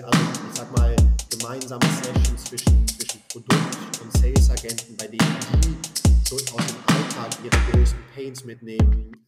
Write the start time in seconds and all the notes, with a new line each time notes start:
0.13 snare, closed hi-hat
0.35 closed hi-hat
0.56 closed hi-hat
0.77 kick, closed hi-hat
0.98 kick, closed hi-hat
1.19 closed hi-hat
1.31 shaker
1.40 closed hi-hat
1.61 closed hi-hat
1.82 snare, closed hi-hat
2.04 closed hi-hat
2.16 kick
2.25 closed hi-hat
2.46 closed hi-hat
2.58 shaker
2.67 kick, closed hi-hat
2.88 closed hi-hat, shaker
3.00 shaker
3.09 closed hi-hat
3.30 closed hi-hat
3.51 snare, closed hi-hat
3.72 closed hi-hat
3.94 closed hi-hat
4.15 kick, closed hi-hat
4.36 kick, closed hi-hat
4.57 closed hi-hat
4.69 shaker
4.78 closed hi-hat
4.99 closed hi-hat
5.20 snare, closed hi-hat
5.42 closed hi-hat
5.54 kick
5.63 closed hi-hat
5.84 closed hi-hat
5.96 shaker
6.05 kick, closed hi-hat
6.26 closed hi-hat, shaker
6.38 shaker
6.47 closed hi-hat
6.59 snare
6.68 closed hi-hat
6.89 snare, closed hi-hat
7.11 closed hi-hat
7.32 closed hi-hat
7.53 kick, clap, closed hi-hat
7.74 kick
8.37 shaker
8.80 kick
8.92 shaker